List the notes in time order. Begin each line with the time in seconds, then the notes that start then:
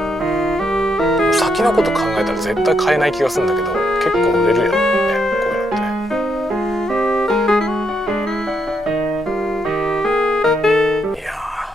Already playing: G3 D#4 G4 A#4
0.20 D#3 D#4 F4 D#5
0.59 G3 G4 A#4
0.99 E3 E4 A#4 E5
1.19 E3 E4 G#4 E5
1.39 F#4
1.58 G#3 G#4 B4
1.78 E3 D4 E4 E5
1.98 E4
2.17 G#3 G#4 B4
2.36 G#3 G#4 B4
2.56 F#3 F#4 F#5
2.95 A#3 F4 A#4 C#5
3.35 F#3 F#4 F#5
3.74 A#3 G#4 A#4 C#5
4.13 F3 F4 A#4 F5
4.33 F3 F4 A#4 F5
4.72 G#3 G#4 A#4 C#5
4.92 G3 G4 G5
5.12 C5
5.32 A#3 A#4 C#5
5.51 A#3 A#4 C#5
5.71 G#3 G#4 G#5
6.10 C4 D#4 C5 D#5
6.50 G#3 F4 G#4 G#5
6.88 C4 G4 C5 D#5
7.28 G#3 G#4 A#4 G#5
7.48 G#3 G#4 G#5
7.61 E4
7.67 F#4
7.88 D4 D5 F#5
8.07 G#3 D4 G#4 G#5
8.26 E4
8.47 D4 D5 F#5
8.67 D4 D5 F#5
8.86 D#3 D#4 D#5
9.26 G3 F4 G4 A#4
9.65 D#3 D#4 G4 D#5
10.04 A#3 G#4 A#4 G5
10.44 D#3 D#4 A#4 D#5
10.63 D#3 D#4 A4 D#5
11.03 G3 G4 A4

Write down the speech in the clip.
先のこと考えたら絶対買えない気がするんだけど結構売れるやんね。こういうのってね。いや